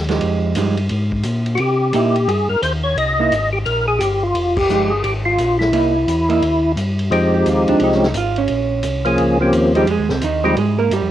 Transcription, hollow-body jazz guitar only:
0.09 0.53 F3 medium
0.09 0.53 G#3 medium
0.09 0.54 D#4 medium
0.09 0.54 G4 medium
0.57 0.76 F3 medium
0.57 0.76 G#3 medium
0.57 0.76 D#4 medium
0.57 0.76 G4 medium
1.94 2.14 A#3 medium
1.94 2.14 D#4 medium
1.94 2.14 E4 medium
3.19 3.31 A#3 medium
3.19 3.31 D#4 medium
3.19 3.32 E4 medium
4.70 4.90 F3 medium
4.70 4.90 G#3 medium
4.70 4.90 D#4 medium
4.70 4.90 G4 medium
5.73 5.93 A#3 medium
5.73 5.93 D#4 medium
5.73 5.93 E4 medium
6.29 6.41 A#3 medium
6.29 6.41 D#4 medium
6.29 6.42 E4 medium
7.34 7.49 G4 medium
7.49 7.69 F4 medium
7.69 7.81 D4 medium
7.84 7.95 D#4 medium
7.95 8.06 C#4 medium
8.06 8.16 D#4 medium
8.18 8.38 F4 medium
8.38 9.15 C#4 medium
9.76 9.88 G3 medium
9.76 9.88 G4 medium
9.90 10.10 G#3 medium
9.90 10.11 G#4 medium
10.11 10.23 C3 soft
10.11 10.22 C4 soft
10.24 10.45 D#3 medium
10.24 10.45 D#4 medium
10.44 10.57 G3 medium
10.44 10.56 G4 loud
10.58 10.79 G#3 medium
10.58 10.79 G#4 medium
10.79 10.91 A#3 medium
10.79 10.91 A#4 loud
10.93 11.11 G3 medium
10.93 11.11 G4 medium

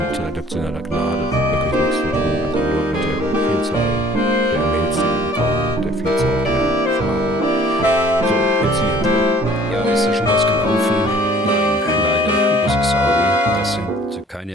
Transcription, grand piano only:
0.09 0.37 C4 soft
0.09 0.37 D4 soft
0.09 0.37 F4 medium
0.51 0.86 G2 medium
0.51 0.86 B3 medium
0.91 1.18 G3 soft
0.91 1.18 B3 soft
0.91 1.19 F4 soft
1.31 1.66 C2 medium
1.71 1.99 A#3 soft
1.71 1.99 C4 soft
1.71 1.99 D4 soft
1.71 1.99 D#4 soft
1.71 1.99 F4 medium
2.13 2.47 G1 medium
2.53 2.81 A#3 medium
2.53 2.81 C4 medium
2.53 2.81 D4 soft
2.53 2.81 D#4 soft
2.53 2.81 F4 medium
2.93 3.28 F2 medium
3.32 3.61 G#3 soft
3.32 3.61 A#3 soft
3.32 3.61 D#4 soft
3.32 3.61 F4 soft
3.32 3.61 G4 medium
3.74 4.09 A#1 medium
4.14 4.42 G#3 medium
4.14 4.42 A#3 medium
4.14 4.42 D4 medium
4.55 4.90 D#2 medium
4.95 5.23 F3 medium
4.95 5.23 G3 soft
4.95 5.23 D4 soft
4.95 5.23 D#4 medium
5.37 5.71 A#1 medium
5.77 6.04 F3 medium
5.77 6.04 G3 soft
5.77 6.04 D4 soft
5.77 6.04 D#4 medium
6.19 6.53 C2 medium
6.58 6.86 E3 medium
6.58 6.86 A#3 soft
6.58 6.86 C4 soft
6.58 6.86 D4 medium
7.00 7.34 G1 medium
7.39 7.67 E3 soft
7.39 7.66 A#3 soft
7.39 7.67 C4 soft
7.39 7.67 D4 medium
7.79 8.14 F2 medium
8.19 8.47 F3 soft
8.19 8.48 G3 soft
8.19 8.47 A3 soft
8.19 8.48 E4 medium
8.60 8.95 C2 medium
8.60 8.95 E3 medium
9.00 9.28 F3 medium
9.00 9.28 G3 medium
9.00 9.28 A3 soft
9.00 9.29 E4 medium
9.41 9.76 A#1 medium
9.81 10.09 G#3 soft
9.81 10.09 A#3 soft
9.81 10.09 C4 soft
9.81 10.09 C#4 medium
10.22 10.57 A1 medium
10.63 10.90 G3 medium
10.63 10.91 A3 soft
10.63 10.91 C#4 soft
10.63 10.91 D#4 medium
11.04 11.39 G#2 medium
11.44 11.72 G#3 medium
11.44 11.72 C4 soft
11.44 11.72 G4 medium
11.85 12.20 D#2 medium
12.26 12.53 G#3 medium
12.26 12.53 C4 medium
12.26 12.54 G4 medium
12.66 13.01 C#2 medium
13.06 13.34 B3 medium
13.06 13.34 C#4 soft
13.06 13.34 F4 soft
13.06 13.34 G4 medium
13.45 13.81 G#1 medium
13.88 14.15 B3 medium
13.88 14.15 C#4 soft
13.88 14.16 F4 soft
13.88 14.15 G4 medium

